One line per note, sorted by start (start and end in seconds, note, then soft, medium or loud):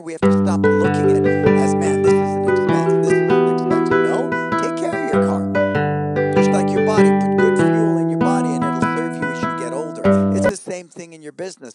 0.22 2.57 G2 medium
0.22 0.65 B4 medium
0.64 1.06 A4 medium
0.64 1.87 B4 medium
0.84 2.74 D3 medium
1.04 1.25 G4 medium
1.24 2.67 G4 medium
1.24 1.46 B4 medium
1.44 2.06 G3 medium
1.44 1.87 A4 medium
1.44 1.86 D5 medium
1.84 2.03 G4 medium
1.84 2.98 D5 medium
2.04 2.74 G3 medium
2.04 2.48 G4 medium
2.47 2.69 F#4 medium
2.47 3.71 B4 medium
2.67 5.03 E3 medium
2.67 2.72 E4 medium
2.74 2.76 E4 medium
2.74 2.87 E4 medium
2.86 3.09 G4 medium
3.07 3.29 F#4 medium
3.07 4.51 G4 medium
3.28 5.16 B3 medium
3.28 3.66 G4 medium
3.66 3.71 F#4 medium
3.71 3.91 E4 medium
3.71 3.90 E4 medium
3.90 4.51 E4 medium
3.90 4.69 G4 medium
3.90 4.31 B4 medium
4.32 5.54 B4 medium
4.52 6.09 E4 medium
4.93 6.16 G4 medium
5.13 7.47 G2 medium
5.13 5.57 B4 medium
5.55 6.78 B4 medium
5.55 5.93 D5 loud
5.75 7.65 D3 medium
6.16 7.57 G4 medium
6.16 6.35 B4 medium
6.36 6.96 G3 medium
6.36 6.79 B4 medium
6.36 6.77 D5 medium
6.76 6.98 A4 medium
6.76 7.88 D5 medium
6.97 7.65 G3 medium
6.97 7.40 G4 medium
7.38 7.60 F#4 medium
7.38 8.61 B4 medium
7.59 9.93 E3 medium
7.59 8.78 E4 medium
8.21 10.07 B3 medium
8.62 8.82 E4 medium
8.82 9.42 E4 medium
8.82 9.22 B4 medium
9.22 10.45 B4 medium
9.43 10.49 E4 medium
10.04 10.49 G2 medium
10.04 10.36 D5 medium
10.38 10.45 D5 medium
10.44 10.49 B4 medium
10.44 10.49 C#5 medium